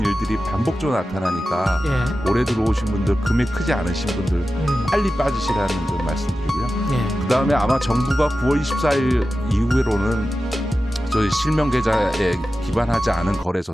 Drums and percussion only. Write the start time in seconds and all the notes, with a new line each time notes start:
0.05 kick, closed hi-hat
0.25 closed hi-hat
0.45 closed hi-hat
0.65 closed hi-hat
1.66 kick, closed hi-hat
1.86 closed hi-hat
2.06 closed hi-hat
2.26 cross-stick, closed hi-hat
2.46 snare, closed hi-hat
2.66 kick, closed hi-hat
2.78 cross-stick
2.87 closed hi-hat
3.07 kick, closed hi-hat
3.27 kick, closed hi-hat
3.47 closed hi-hat
3.67 closed hi-hat
3.87 closed hi-hat
4.07 snare, closed hi-hat
4.27 kick, closed hi-hat
4.48 closed hi-hat
4.68 closed hi-hat
4.88 kick, closed hi-hat
5.08 closed hi-hat
5.28 closed hi-hat
5.48 cross-stick, closed hi-hat
5.68 snare, closed hi-hat
5.89 kick, closed hi-hat
6.00 cross-stick
6.09 closed hi-hat
6.29 kick, closed hi-hat
6.49 kick, closed hi-hat
6.69 closed hi-hat
6.89 closed hi-hat
7.10 closed hi-hat
7.30 snare, closed hi-hat
7.50 kick, closed hi-hat
7.60 closed hi-hat
7.70 kick, closed hi-hat
7.81 cross-stick
7.90 closed hi-hat
7.95 closed hi-hat
8.00 closed hi-hat
8.05 closed hi-hat
8.10 kick, closed hi-hat
8.30 closed hi-hat
8.51 closed hi-hat
8.71 cross-stick, closed hi-hat
8.91 snare, closed hi-hat
9.11 kick, closed hi-hat
9.22 cross-stick
9.31 closed hi-hat
9.51 kick, closed hi-hat
9.71 kick, closed hi-hat
9.91 closed hi-hat
10.12 closed hi-hat
10.32 closed hi-hat
10.52 snare, closed hi-hat
10.72 kick, closed hi-hat
10.92 closed hi-hat
11.12 closed hi-hat
11.32 kick, closed hi-hat
11.52 closed hi-hat
11.73 closed hi-hat
11.93 cross-stick, closed hi-hat
12.13 snare, closed hi-hat
12.33 kick, closed hi-hat
12.44 cross-stick
12.53 closed hi-hat
12.73 kick, closed hi-hat
12.93 kick, closed hi-hat
13.13 closed hi-hat
13.34 closed hi-hat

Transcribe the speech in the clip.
일들이 반복적으로 나타나니까 예. 오래 들어오신 분들 금액 크지 않으신 분들 음. 빨리 빠지시라는 점 말씀드리고요. 예. 그 다음에 아마 정부가 9월 24일 이후로는 저희 실명 계좌에 기반하지 않은 거래소,